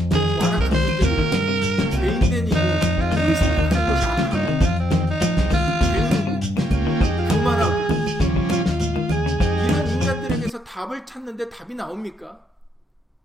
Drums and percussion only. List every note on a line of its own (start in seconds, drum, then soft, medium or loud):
0.11 snare medium
0.11 closed hi-hat medium
0.11 low conga loud
0.11 shekere soft
0.27 snare soft
0.27 closed hi-hat soft
0.41 closed hi-hat medium
0.41 high conga medium
0.41 claves medium
0.41 shekere medium
0.57 kick medium
0.57 closed hi-hat soft
0.71 open hi-hat medium
0.71 high conga medium
0.71 shekere soft
0.88 closed hi-hat soft
0.88 low conga medium
0.88 claves medium
1.01 kick medium
1.01 closed hi-hat medium
1.01 high conga medium
1.01 shekere medium
1.18 kick medium
1.32 snare medium
1.32 closed hi-hat medium
1.32 high conga medium
1.32 claves medium
1.32 shekere soft
1.61 snare soft
1.61 closed hi-hat medium
1.61 shekere medium
1.78 snare medium
1.78 closed hi-hat soft
1.78 high conga medium
1.91 closed hi-hat medium
1.91 claves medium
1.91 shekere soft
2.08 high conga medium
2.21 kick medium
2.21 closed hi-hat medium
2.21 low conga medium
2.21 claves medium
2.21 shekere medium
2.50 snare medium
2.50 closed hi-hat soft
2.50 low conga medium
2.50 shekere soft
2.68 snare soft
2.81 closed hi-hat medium
2.81 high conga medium
2.81 claves medium
2.81 shekere medium
2.97 kick medium
3.11 open hi-hat medium
3.11 high conga medium
3.11 shekere soft
3.28 low conga medium
3.28 claves medium
3.41 kick medium
3.41 closed hi-hat medium
3.41 shekere medium
3.57 kick medium
3.57 closed hi-hat soft
3.71 snare medium
3.71 closed hi-hat medium
3.71 high conga medium
3.71 claves medium
3.71 shekere soft
3.88 closed hi-hat soft
4.01 closed hi-hat medium
4.01 shekere medium
4.17 snare medium
4.17 closed hi-hat soft
4.17 high conga medium
4.31 closed hi-hat medium
4.31 claves medium
4.31 shekere soft
4.47 closed hi-hat soft
4.60 kick loud
4.60 closed hi-hat medium
4.60 low conga medium
4.60 claves medium
4.60 shekere medium
4.76 closed hi-hat soft
4.90 snare medium
4.90 closed hi-hat soft
4.90 low conga loud
4.90 shekere soft
5.07 closed hi-hat soft
5.20 closed hi-hat medium
5.20 high conga loud
5.20 claves medium
5.20 shekere loud
5.37 kick medium
5.37 snare medium
5.37 closed hi-hat soft
5.50 kick medium
5.50 snare soft
5.50 open hi-hat medium
5.50 high conga medium
5.50 shekere soft
5.68 closed hi-hat soft
5.68 low conga medium
5.68 claves medium
5.81 kick medium
5.81 closed hi-hat medium
5.81 high conga medium
5.81 shekere medium
5.97 kick medium
6.11 snare medium
6.11 closed hi-hat medium
6.11 high conga medium
6.11 claves medium
6.11 shekere soft
6.41 closed hi-hat medium
6.41 shekere medium
6.57 snare medium
6.57 closed hi-hat soft
6.57 high conga medium
6.71 kick medium
6.71 closed hi-hat medium
6.71 high conga medium
6.71 claves medium
6.71 shekere soft
7.01 kick medium
7.01 closed hi-hat medium
7.01 high conga soft
7.01 claves medium
7.01 shekere medium
7.17 closed hi-hat soft
7.30 snare medium
7.30 closed hi-hat soft
7.30 high conga loud
7.30 low conga medium
7.47 closed hi-hat soft
7.47 shekere soft
7.60 closed hi-hat medium
7.60 high conga soft
7.60 claves medium
7.60 shekere medium
7.89 open hi-hat medium
7.89 high conga medium
7.89 low conga medium
7.89 shekere soft
8.06 high conga medium
8.06 claves medium
8.06 shekere medium
8.20 kick medium
8.20 closed hi-hat medium
8.20 shekere medium
8.36 kick medium
8.49 closed hi-hat soft
8.49 high conga medium
8.49 claves medium
8.49 shekere medium
8.66 snare medium
8.66 shekere soft
8.80 closed hi-hat medium
8.80 high conga medium
8.80 shekere medium
8.96 high conga medium
9.09 closed hi-hat soft
9.09 low conga medium
9.09 claves medium
9.09 shekere soft
9.27 closed hi-hat soft
9.27 shekere medium
9.40 kick medium
9.40 closed hi-hat medium
9.40 high conga soft
9.40 claves medium
9.40 shekere medium
9.58 closed hi-hat soft
9.69 snare medium
9.69 closed hi-hat soft
9.69 high conga loud
9.69 low conga medium
9.88 snare soft
9.88 closed hi-hat soft
9.88 shekere soft
10.00 snare soft
10.00 closed hi-hat medium
10.00 high conga soft
10.00 claves medium
10.00 shekere medium
10.30 open hi-hat medium
10.30 low conga medium
10.30 shekere soft
10.46 high conga medium